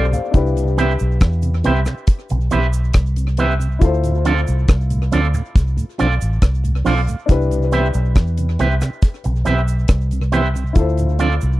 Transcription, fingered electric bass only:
0.00 0.12 B1 medium
0.35 0.96 C2 loud
1.01 1.20 B1 loud
1.22 1.61 E2 loud
1.66 1.86 C2 loud
2.31 2.50 B1 loud
2.53 2.92 B1 medium
2.95 3.78 C2 loud
3.82 4.44 D2 loud
4.49 4.68 C2 medium
4.69 5.09 C2 loud
5.14 5.33 D2 medium
5.56 5.76 C2 medium
6.01 6.20 B1 medium
6.22 6.41 A1 medium
6.43 6.83 C2 medium
6.86 7.06 B1 medium
7.30 7.91 C2 loud
7.95 8.14 B1 loud
8.16 8.56 E2 medium
8.60 8.80 C2 medium
9.26 9.45 B1 medium
9.47 9.87 B1 medium
9.89 10.72 C2 loud
10.76 11.38 D2 loud
11.43 11.60 C2 medium

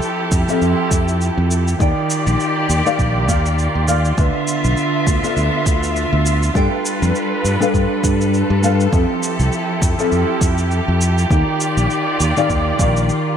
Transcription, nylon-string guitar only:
0.00 0.44 F3 medium
0.00 0.44 C4 medium
0.00 0.45 G4 medium
0.00 0.45 A4 medium
0.00 0.45 E5 medium
0.47 1.77 F3 medium
0.47 1.77 C4 medium
0.47 1.77 G4 medium
0.47 1.78 A4 medium
0.47 1.78 E5 medium
1.79 2.81 D#3 medium
1.79 2.82 D#4 medium
1.79 2.82 G4 medium
1.79 2.83 D5 medium
1.79 2.83 G5 medium
2.85 3.26 D#3 medium
2.85 3.26 D#4 medium
2.85 3.26 G4 medium
2.85 3.26 D5 medium
2.85 3.26 F5 loud
3.28 3.85 D#3 medium
3.28 3.85 D#4 medium
3.28 3.85 G4 medium
3.28 3.85 D5 medium
3.28 3.85 F5 medium
3.87 4.14 D#3 medium
3.87 4.14 D#4 medium
3.87 4.15 G4 medium
3.87 4.15 D5 medium
3.87 4.15 F5 medium
4.16 5.19 D3 medium
4.16 5.19 D4 medium
4.16 5.20 F4 medium
4.16 5.20 B4 medium
4.16 5.21 E5 medium
5.22 6.52 D3 medium
5.22 6.52 D4 medium
5.22 6.52 F4 medium
5.22 6.53 E5 medium
6.54 7.57 G3 medium
6.54 7.57 D4 medium
6.54 7.57 A4 medium
6.54 7.58 G5 medium
7.60 8.59 G3 medium
7.60 8.60 D4 medium
7.60 8.60 A4 medium
7.60 8.61 B4 medium
7.60 8.61 F5 medium
8.62 8.90 G3 medium
8.62 8.90 D4 medium
8.62 8.90 A4 medium
8.62 8.90 B4 medium
8.62 8.90 F5 medium
8.92 9.94 F3 medium
8.92 9.95 C4 medium
8.92 9.95 G4 medium
8.92 9.95 A4 medium
8.92 9.96 E5 medium
9.98 11.27 F3 medium
9.98 11.27 C4 medium
9.98 11.28 G4 medium
9.98 11.28 A4 medium
9.98 11.28 E5 medium
11.29 12.32 D#3 medium
11.29 12.32 D#4 medium
11.29 12.33 G4 medium
11.29 12.34 G5 medium
12.37 12.77 D#3 medium
12.37 12.77 D#4 medium
12.37 12.77 G4 medium
12.37 12.77 D5 medium
12.37 12.77 F5 medium
12.79 13.35 D#3 medium
12.79 13.36 D#4 medium
12.79 13.36 G4 medium
12.79 13.36 D5 medium
12.79 13.36 F5 medium

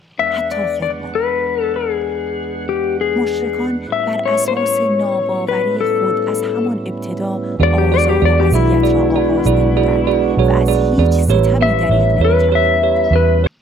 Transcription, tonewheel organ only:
0.18 3.87 E2 soft
0.18 3.87 G#3 soft
0.18 3.87 B3 soft
0.18 3.86 D4 soft
0.18 3.87 F#5 soft
3.88 7.56 A2 medium
3.88 7.56 G3 soft
3.88 7.56 B3 soft
3.88 7.56 C#4 soft
3.88 7.56 E4 soft
7.59 11.25 G#3 medium
7.59 11.25 B3 medium
7.59 11.25 D4 medium
7.59 11.25 F#4 medium
11.28 13.47 G3 medium
11.28 13.47 B3 medium
11.28 13.47 C#4 medium
11.28 13.47 E4 medium

